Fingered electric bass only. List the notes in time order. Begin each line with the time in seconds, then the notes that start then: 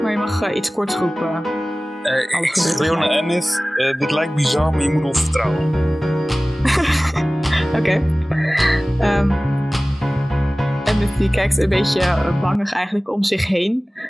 4.59 D#2
4.88 D#3
5.16 D#2
5.44 D#3
5.59 D#3
5.73 D#2
6.02 D#3
6.30 B1
6.59 C#2
6.88 D#2
7.16 D#3
7.45 D#2
7.73 D#3
7.87 D#3
8.02 D#2
8.30 D#3
8.59 A#1
8.87 B1
9.16 C#2
9.45 C#3
9.73 C#2
10.02 C#3
10.16 C#3
10.30 C#2
10.59 C#3
10.87 A#1
11.16 B1
11.44 C#2
11.73 C#3
12.02 C#2
12.30 C#3
12.45 C#3